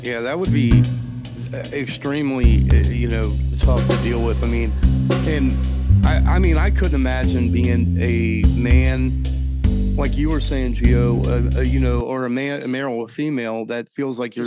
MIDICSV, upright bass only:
0, 0, Header, 1, 2, 480
1, 0, Start_track
1, 0, Tempo, 400267
1, 48, Time_signature, 3, 2, 24, 8
1, 14398, End_track
2, 0, Start_track
2, 0, Title_t, "Upright bass"
2, 0, Program_c, 0, 32
2, 561, Note_on_c, 0, 46, 70
2, 845, Note_off_c, 0, 46, 0
2, 853, Note_on_c, 0, 47, 103
2, 947, Note_off_c, 0, 47, 0
2, 2919, Note_on_c, 0, 36, 76
2, 4314, Note_off_c, 0, 36, 0
2, 4354, Note_on_c, 0, 36, 80
2, 5752, Note_off_c, 0, 36, 0
2, 5789, Note_on_c, 0, 36, 83
2, 7029, Note_off_c, 0, 36, 0
2, 7068, Note_on_c, 0, 43, 58
2, 7226, Note_off_c, 0, 43, 0
2, 7237, Note_on_c, 0, 36, 79
2, 8634, Note_off_c, 0, 36, 0
2, 8674, Note_on_c, 0, 41, 78
2, 10073, Note_off_c, 0, 41, 0
2, 10112, Note_on_c, 0, 36, 73
2, 11511, Note_off_c, 0, 36, 0
2, 11561, Note_on_c, 0, 31, 80
2, 12956, Note_off_c, 0, 31, 0
2, 13002, Note_on_c, 0, 36, 82
2, 14397, Note_off_c, 0, 36, 0
2, 14398, End_track
0, 0, End_of_file